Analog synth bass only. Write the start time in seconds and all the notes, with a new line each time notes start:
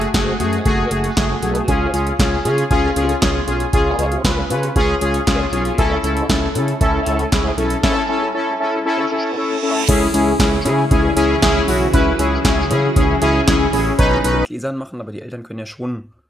0.14 F#1
0.40 F#2
0.66 F#1
0.91 F#1
1.17 F#1
1.42 B1
1.68 C#2
1.94 C#2
2.19 C#2
2.45 C#3
2.71 C#2
2.96 C#2
3.22 C#2
3.47 B1
3.73 C#2
3.99 C#2
4.24 C#2
4.50 C#3
4.76 C#2
5.01 C#2
5.27 C#2
5.52 B1
5.78 C#2
6.04 C#2
6.29 C#2
6.55 C#3
6.81 C#2
7.06 C#2
7.32 C#2
7.58 B1
9.89 C#2
10.14 C#2
10.39 C#2
10.65 C#3
10.91 C#2
11.17 C#2
11.43 C#2
11.68 B1
11.93 C#2
12.19 C#2
12.45 C#2
12.70 C#3
12.96 C#2
13.22 C#2
13.48 C#2
13.73 A1
13.99 B1
14.24 B1